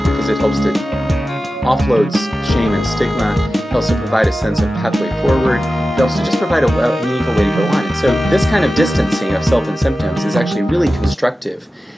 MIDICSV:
0, 0, Header, 1, 8, 480
1, 0, Start_track
1, 0, Tempo, 697674
1, 36, Time_signature, 4, 2, 24, 8
1, 7672, End_track
2, 0, Start_track
2, 0, Title_t, "Analog synth pad"
2, 0, Program_c, 0, 89
2, 32, Note_on_c, 0, 87, 80
2, 34, Note_on_c, 0, 73, 81
2, 36, Note_on_c, 0, 77, 70
2, 1698, Note_off_c, 0, 73, 0
2, 1699, Note_off_c, 0, 77, 0
2, 1715, Note_on_c, 0, 70, 82
2, 1716, Note_on_c, 0, 75, 75
2, 3635, Note_on_c, 0, 79, 72
2, 7672, Note_off_c, 0, 70, 0
2, 7672, Note_off_c, 0, 75, 0
2, 7672, Note_off_c, 0, 79, 0
2, 7672, Note_off_c, 0, 87, 0
2, 7672, End_track
3, 0, Start_track
3, 0, Title_t, "Tenor saxophone"
3, 0, Program_c, 1, 66
3, 0, Note_on_c, 1, 68, 102
3, 399, Note_off_c, 1, 68, 0
3, 404, Note_on_c, 1, 68, 98
3, 523, Note_on_c, 1, 63, 98
3, 533, Note_off_c, 1, 68, 0
3, 877, Note_off_c, 1, 63, 0
3, 881, Note_on_c, 1, 65, 90
3, 1102, Note_off_c, 1, 65, 0
3, 1481, Note_on_c, 1, 67, 100
3, 1848, Note_on_c, 1, 68, 105
3, 1858, Note_off_c, 1, 67, 0
3, 2322, Note_off_c, 1, 68, 0
3, 2330, Note_on_c, 1, 68, 85
3, 2381, Note_off_c, 1, 68, 0
3, 2452, Note_on_c, 1, 63, 85
3, 2811, Note_on_c, 1, 65, 76
3, 2821, Note_off_c, 1, 63, 0
3, 3043, Note_off_c, 1, 65, 0
3, 3408, Note_on_c, 1, 63, 86
3, 3764, Note_on_c, 1, 65, 99
3, 3775, Note_off_c, 1, 63, 0
3, 4238, Note_off_c, 1, 65, 0
3, 4242, Note_on_c, 1, 65, 95
3, 4606, Note_on_c, 1, 63, 89
3, 4616, Note_off_c, 1, 65, 0
3, 4843, Note_on_c, 1, 67, 105
3, 4853, Note_off_c, 1, 63, 0
3, 7239, Note_off_c, 1, 67, 0
3, 7672, End_track
4, 0, Start_track
4, 0, Title_t, "Grand piano"
4, 0, Program_c, 2, 0
4, 28, Note_on_c, 2, 61, 60
4, 32, Note_on_c, 2, 63, 55
4, 35, Note_on_c, 2, 49, 58
4, 38, Note_on_c, 2, 65, 58
4, 45, Note_on_c, 2, 56, 72
4, 144, Control_c, 2, 64, 127
4, 728, Note_off_c, 2, 49, 0
4, 1684, Note_off_c, 2, 61, 0
4, 1686, Note_off_c, 2, 63, 0
4, 1690, Note_off_c, 2, 65, 0
4, 1693, Note_off_c, 2, 56, 0
4, 1705, Note_on_c, 2, 58, 69
4, 1710, Note_on_c, 2, 63, 59
4, 1712, Note_on_c, 2, 44, 61
4, 1715, Note_on_c, 2, 68, 60
4, 1720, Note_on_c, 2, 70, 72
4, 1725, Control_c, 2, 64, 0
4, 1853, Control_c, 2, 64, 127
4, 2406, Note_off_c, 2, 44, 0
4, 3603, Note_off_c, 2, 58, 0
4, 3605, Note_off_c, 2, 63, 0
4, 3608, Note_off_c, 2, 68, 0
4, 3610, Note_off_c, 2, 70, 0
4, 3622, Note_on_c, 2, 58, 65
4, 3627, Note_on_c, 2, 63, 60
4, 3630, Note_on_c, 2, 51, 65
4, 3633, Note_on_c, 2, 67, 60
4, 3639, Note_on_c, 2, 70, 74
4, 3645, Control_c, 2, 64, 0
4, 3768, Control_c, 2, 64, 127
4, 4326, Note_off_c, 2, 51, 0
4, 5521, Note_off_c, 2, 58, 0
4, 5524, Note_off_c, 2, 63, 0
4, 5527, Note_off_c, 2, 67, 0
4, 5530, Note_off_c, 2, 70, 0
4, 5546, Note_on_c, 2, 58, 79
4, 5552, Note_on_c, 2, 63, 72
4, 5553, Note_on_c, 2, 51, 77
4, 5557, Note_on_c, 2, 67, 73
4, 5561, Note_on_c, 2, 70, 93
4, 6247, Note_off_c, 2, 51, 0
4, 7443, Note_off_c, 2, 58, 0
4, 7446, Note_off_c, 2, 63, 0
4, 7449, Note_off_c, 2, 67, 0
4, 7451, Note_off_c, 2, 70, 0
4, 7672, End_track
5, 0, Start_track
5, 0, Title_t, "Clean electric guitar"
5, 0, Program_c, 3, 27
5, 273, Note_on_c, 3, 60, 71
5, 376, Note_off_c, 3, 60, 0
5, 395, Note_on_c, 3, 56, 61
5, 497, Note_off_c, 3, 56, 0
5, 634, Note_on_c, 3, 60, 67
5, 736, Note_off_c, 3, 60, 0
5, 753, Note_on_c, 3, 58, 77
5, 856, Note_off_c, 3, 58, 0
5, 1234, Note_on_c, 3, 56, 71
5, 1336, Note_off_c, 3, 56, 0
5, 1351, Note_on_c, 3, 53, 74
5, 1455, Note_off_c, 3, 53, 0
5, 1470, Note_on_c, 3, 56, 81
5, 1574, Note_off_c, 3, 56, 0
5, 1828, Note_on_c, 3, 56, 75
5, 1933, Note_off_c, 3, 56, 0
5, 2192, Note_on_c, 3, 60, 74
5, 2295, Note_off_c, 3, 60, 0
5, 2312, Note_on_c, 3, 56, 63
5, 2415, Note_off_c, 3, 56, 0
5, 2553, Note_on_c, 3, 60, 69
5, 2656, Note_off_c, 3, 60, 0
5, 2675, Note_on_c, 3, 58, 77
5, 2777, Note_off_c, 3, 58, 0
5, 3152, Note_on_c, 3, 56, 74
5, 3255, Note_off_c, 3, 56, 0
5, 3273, Note_on_c, 3, 53, 70
5, 3376, Note_off_c, 3, 53, 0
5, 3392, Note_on_c, 3, 56, 80
5, 3495, Note_off_c, 3, 56, 0
5, 3750, Note_on_c, 3, 55, 74
5, 3854, Note_off_c, 3, 55, 0
5, 4109, Note_on_c, 3, 58, 75
5, 4214, Note_off_c, 3, 58, 0
5, 4231, Note_on_c, 3, 55, 67
5, 4334, Note_off_c, 3, 55, 0
5, 4473, Note_on_c, 3, 60, 69
5, 4576, Note_off_c, 3, 60, 0
5, 4591, Note_on_c, 3, 58, 84
5, 4695, Note_off_c, 3, 58, 0
5, 5072, Note_on_c, 3, 55, 78
5, 5175, Note_off_c, 3, 55, 0
5, 5192, Note_on_c, 3, 53, 77
5, 5295, Note_off_c, 3, 53, 0
5, 5311, Note_on_c, 3, 55, 85
5, 5415, Note_off_c, 3, 55, 0
5, 5675, Note_on_c, 3, 55, 73
5, 5777, Note_off_c, 3, 55, 0
5, 6034, Note_on_c, 3, 58, 77
5, 6137, Note_off_c, 3, 58, 0
5, 6154, Note_on_c, 3, 55, 64
5, 6256, Note_off_c, 3, 55, 0
5, 6394, Note_on_c, 3, 60, 67
5, 6496, Note_off_c, 3, 60, 0
5, 6514, Note_on_c, 3, 58, 85
5, 6616, Note_off_c, 3, 58, 0
5, 6993, Note_on_c, 3, 55, 71
5, 7096, Note_off_c, 3, 55, 0
5, 7114, Note_on_c, 3, 53, 77
5, 7216, Note_off_c, 3, 53, 0
5, 7234, Note_on_c, 3, 55, 88
5, 7336, Note_off_c, 3, 55, 0
5, 7594, Note_on_c, 3, 55, 72
5, 7672, Note_off_c, 3, 55, 0
5, 7672, End_track
6, 0, Start_track
6, 0, Title_t, "Slap bass"
6, 0, Program_c, 4, 36
6, 36, Note_on_c, 4, 37, 103
6, 216, Note_off_c, 4, 37, 0
6, 275, Note_on_c, 4, 37, 88
6, 455, Note_off_c, 4, 37, 0
6, 636, Note_on_c, 4, 37, 88
6, 726, Note_off_c, 4, 37, 0
6, 754, Note_on_c, 4, 49, 95
6, 935, Note_off_c, 4, 49, 0
6, 1114, Note_on_c, 4, 37, 89
6, 1205, Note_off_c, 4, 37, 0
6, 1237, Note_on_c, 4, 49, 99
6, 1416, Note_off_c, 4, 49, 0
6, 1598, Note_on_c, 4, 37, 78
6, 1687, Note_off_c, 4, 37, 0
6, 1716, Note_on_c, 4, 32, 80
6, 1806, Note_off_c, 4, 32, 0
6, 1838, Note_on_c, 4, 31, 88
6, 1927, Note_off_c, 4, 31, 0
6, 1960, Note_on_c, 4, 32, 94
6, 2138, Note_off_c, 4, 32, 0
6, 2198, Note_on_c, 4, 32, 97
6, 2377, Note_off_c, 4, 32, 0
6, 2557, Note_on_c, 4, 32, 81
6, 2646, Note_off_c, 4, 32, 0
6, 2676, Note_on_c, 4, 44, 87
6, 2856, Note_off_c, 4, 44, 0
6, 3036, Note_on_c, 4, 32, 98
6, 3126, Note_off_c, 4, 32, 0
6, 3157, Note_on_c, 4, 44, 97
6, 3336, Note_off_c, 4, 44, 0
6, 3513, Note_on_c, 4, 32, 80
6, 3604, Note_off_c, 4, 32, 0
6, 3636, Note_on_c, 4, 39, 92
6, 3726, Note_off_c, 4, 39, 0
6, 3753, Note_on_c, 4, 37, 81
6, 3844, Note_off_c, 4, 37, 0
6, 3869, Note_on_c, 4, 39, 106
6, 4052, Note_off_c, 4, 39, 0
6, 4111, Note_on_c, 4, 39, 106
6, 4293, Note_off_c, 4, 39, 0
6, 4470, Note_on_c, 4, 39, 87
6, 4562, Note_off_c, 4, 39, 0
6, 4594, Note_on_c, 4, 51, 94
6, 4775, Note_off_c, 4, 51, 0
6, 4953, Note_on_c, 4, 39, 87
6, 5044, Note_off_c, 4, 39, 0
6, 5075, Note_on_c, 4, 51, 96
6, 5255, Note_off_c, 4, 51, 0
6, 5431, Note_on_c, 4, 39, 86
6, 5523, Note_off_c, 4, 39, 0
6, 5550, Note_on_c, 4, 36, 80
6, 5642, Note_off_c, 4, 36, 0
6, 5673, Note_on_c, 4, 37, 85
6, 5764, Note_off_c, 4, 37, 0
6, 5796, Note_on_c, 4, 39, 97
6, 5976, Note_off_c, 4, 39, 0
6, 6031, Note_on_c, 4, 39, 98
6, 6213, Note_off_c, 4, 39, 0
6, 6395, Note_on_c, 4, 39, 86
6, 6485, Note_off_c, 4, 39, 0
6, 6514, Note_on_c, 4, 51, 93
6, 6695, Note_off_c, 4, 51, 0
6, 6875, Note_on_c, 4, 39, 98
6, 6965, Note_off_c, 4, 39, 0
6, 6994, Note_on_c, 4, 51, 109
6, 7174, Note_off_c, 4, 51, 0
6, 7352, Note_on_c, 4, 39, 87
6, 7443, Note_off_c, 4, 39, 0
6, 7473, Note_on_c, 4, 36, 87
6, 7564, Note_off_c, 4, 36, 0
6, 7597, Note_on_c, 4, 37, 92
6, 7672, Note_off_c, 4, 37, 0
6, 7672, End_track
7, 0, Start_track
7, 0, Title_t, "Muted clean electric guitar strokes"
7, 155, Note_on_c, 9, 29, 44
7, 224, Note_off_c, 9, 29, 0
7, 517, Note_on_c, 9, 29, 41
7, 586, Note_off_c, 9, 29, 0
7, 992, Note_on_c, 9, 29, 41
7, 1061, Note_off_c, 9, 29, 0
7, 1589, Note_on_c, 9, 29, 40
7, 1658, Note_off_c, 9, 29, 0
7, 2073, Note_on_c, 9, 29, 41
7, 2141, Note_off_c, 9, 29, 0
7, 2434, Note_on_c, 9, 29, 41
7, 2503, Note_off_c, 9, 29, 0
7, 2913, Note_on_c, 9, 29, 44
7, 2982, Note_off_c, 9, 29, 0
7, 3509, Note_on_c, 9, 29, 45
7, 3578, Note_off_c, 9, 29, 0
7, 3992, Note_on_c, 9, 29, 45
7, 4060, Note_off_c, 9, 29, 0
7, 4352, Note_on_c, 9, 29, 41
7, 4420, Note_off_c, 9, 29, 0
7, 4832, Note_on_c, 9, 29, 46
7, 4901, Note_off_c, 9, 29, 0
7, 5432, Note_on_c, 9, 29, 44
7, 5501, Note_off_c, 9, 29, 0
7, 5915, Note_on_c, 9, 29, 45
7, 5983, Note_off_c, 9, 29, 0
7, 6275, Note_on_c, 9, 29, 45
7, 6344, Note_off_c, 9, 29, 0
7, 6756, Note_on_c, 9, 29, 47
7, 6824, Note_off_c, 9, 29, 0
7, 7356, Note_on_c, 9, 29, 44
7, 7424, Note_off_c, 9, 29, 0
7, 7672, End_track
8, 0, Start_track
8, 0, Title_t, "Drums"
8, 35, Note_on_c, 9, 42, 88
8, 36, Note_on_c, 9, 36, 107
8, 104, Note_off_c, 9, 42, 0
8, 105, Note_off_c, 9, 36, 0
8, 278, Note_on_c, 9, 42, 74
8, 346, Note_off_c, 9, 42, 0
8, 396, Note_on_c, 9, 42, 49
8, 465, Note_off_c, 9, 42, 0
8, 515, Note_on_c, 9, 42, 88
8, 517, Note_on_c, 9, 38, 90
8, 584, Note_off_c, 9, 42, 0
8, 586, Note_off_c, 9, 38, 0
8, 755, Note_on_c, 9, 36, 84
8, 755, Note_on_c, 9, 42, 76
8, 823, Note_off_c, 9, 36, 0
8, 824, Note_off_c, 9, 42, 0
8, 875, Note_on_c, 9, 42, 49
8, 944, Note_off_c, 9, 42, 0
8, 995, Note_on_c, 9, 42, 82
8, 1064, Note_off_c, 9, 42, 0
8, 1236, Note_on_c, 9, 36, 82
8, 1236, Note_on_c, 9, 42, 67
8, 1304, Note_off_c, 9, 36, 0
8, 1304, Note_off_c, 9, 42, 0
8, 1477, Note_on_c, 9, 42, 83
8, 1478, Note_on_c, 9, 38, 104
8, 1546, Note_off_c, 9, 42, 0
8, 1547, Note_off_c, 9, 38, 0
8, 1716, Note_on_c, 9, 36, 93
8, 1717, Note_on_c, 9, 42, 52
8, 1784, Note_off_c, 9, 36, 0
8, 1786, Note_off_c, 9, 42, 0
8, 1956, Note_on_c, 9, 42, 90
8, 2025, Note_off_c, 9, 42, 0
8, 2197, Note_on_c, 9, 42, 76
8, 2266, Note_off_c, 9, 42, 0
8, 2316, Note_on_c, 9, 36, 80
8, 2319, Note_on_c, 9, 42, 48
8, 2385, Note_off_c, 9, 36, 0
8, 2388, Note_off_c, 9, 42, 0
8, 2437, Note_on_c, 9, 42, 87
8, 2439, Note_on_c, 9, 38, 96
8, 2506, Note_off_c, 9, 42, 0
8, 2507, Note_off_c, 9, 38, 0
8, 2675, Note_on_c, 9, 36, 82
8, 2678, Note_on_c, 9, 42, 75
8, 2744, Note_off_c, 9, 36, 0
8, 2746, Note_off_c, 9, 42, 0
8, 2798, Note_on_c, 9, 42, 46
8, 2867, Note_off_c, 9, 42, 0
8, 2914, Note_on_c, 9, 36, 93
8, 2918, Note_on_c, 9, 42, 91
8, 2983, Note_off_c, 9, 36, 0
8, 2986, Note_off_c, 9, 42, 0
8, 3155, Note_on_c, 9, 36, 83
8, 3158, Note_on_c, 9, 42, 68
8, 3224, Note_off_c, 9, 36, 0
8, 3226, Note_off_c, 9, 42, 0
8, 3397, Note_on_c, 9, 42, 81
8, 3398, Note_on_c, 9, 38, 101
8, 3466, Note_off_c, 9, 38, 0
8, 3466, Note_off_c, 9, 42, 0
8, 3634, Note_on_c, 9, 36, 92
8, 3638, Note_on_c, 9, 42, 54
8, 3703, Note_off_c, 9, 36, 0
8, 3707, Note_off_c, 9, 42, 0
8, 3875, Note_on_c, 9, 42, 91
8, 3943, Note_off_c, 9, 42, 0
8, 4117, Note_on_c, 9, 42, 73
8, 4186, Note_off_c, 9, 42, 0
8, 4238, Note_on_c, 9, 42, 51
8, 4307, Note_off_c, 9, 42, 0
8, 4355, Note_on_c, 9, 42, 87
8, 4357, Note_on_c, 9, 38, 97
8, 4424, Note_off_c, 9, 42, 0
8, 4425, Note_off_c, 9, 38, 0
8, 4593, Note_on_c, 9, 36, 88
8, 4594, Note_on_c, 9, 42, 76
8, 4662, Note_off_c, 9, 36, 0
8, 4663, Note_off_c, 9, 42, 0
8, 4716, Note_on_c, 9, 42, 47
8, 4785, Note_off_c, 9, 42, 0
8, 4836, Note_on_c, 9, 42, 90
8, 4904, Note_off_c, 9, 42, 0
8, 5075, Note_on_c, 9, 36, 82
8, 5076, Note_on_c, 9, 42, 64
8, 5144, Note_off_c, 9, 36, 0
8, 5145, Note_off_c, 9, 42, 0
8, 5316, Note_on_c, 9, 42, 84
8, 5317, Note_on_c, 9, 38, 102
8, 5385, Note_off_c, 9, 42, 0
8, 5386, Note_off_c, 9, 38, 0
8, 5557, Note_on_c, 9, 42, 58
8, 5626, Note_off_c, 9, 42, 0
8, 5796, Note_on_c, 9, 36, 102
8, 5796, Note_on_c, 9, 42, 93
8, 5864, Note_off_c, 9, 36, 0
8, 5865, Note_off_c, 9, 42, 0
8, 6037, Note_on_c, 9, 42, 74
8, 6106, Note_off_c, 9, 42, 0
8, 6156, Note_on_c, 9, 36, 76
8, 6156, Note_on_c, 9, 42, 52
8, 6225, Note_off_c, 9, 36, 0
8, 6225, Note_off_c, 9, 42, 0
8, 6274, Note_on_c, 9, 42, 97
8, 6276, Note_on_c, 9, 38, 93
8, 6343, Note_off_c, 9, 42, 0
8, 6345, Note_off_c, 9, 38, 0
8, 6514, Note_on_c, 9, 36, 85
8, 6515, Note_on_c, 9, 42, 77
8, 6583, Note_off_c, 9, 36, 0
8, 6584, Note_off_c, 9, 42, 0
8, 6637, Note_on_c, 9, 42, 51
8, 6705, Note_off_c, 9, 42, 0
8, 6754, Note_on_c, 9, 36, 98
8, 6755, Note_on_c, 9, 42, 89
8, 6755, Note_on_c, 9, 48, 60
8, 6823, Note_off_c, 9, 36, 0
8, 6824, Note_off_c, 9, 42, 0
8, 6824, Note_off_c, 9, 48, 0
8, 6877, Note_on_c, 9, 48, 51
8, 6945, Note_off_c, 9, 48, 0
8, 6996, Note_on_c, 9, 42, 65
8, 7065, Note_off_c, 9, 42, 0
8, 7237, Note_on_c, 9, 42, 87
8, 7306, Note_off_c, 9, 42, 0
8, 7476, Note_on_c, 9, 43, 94
8, 7477, Note_on_c, 9, 46, 57
8, 7545, Note_off_c, 9, 43, 0
8, 7546, Note_off_c, 9, 46, 0
8, 7595, Note_on_c, 9, 43, 83
8, 7664, Note_off_c, 9, 43, 0
8, 7672, End_track
0, 0, End_of_file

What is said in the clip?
because it helps to offloads shame and stigma. It helps to provide a sense of pathway forward. It helps to just provide a, a meaningful way to go on. And so, this kind of distancing of self and symptoms is actually really constructive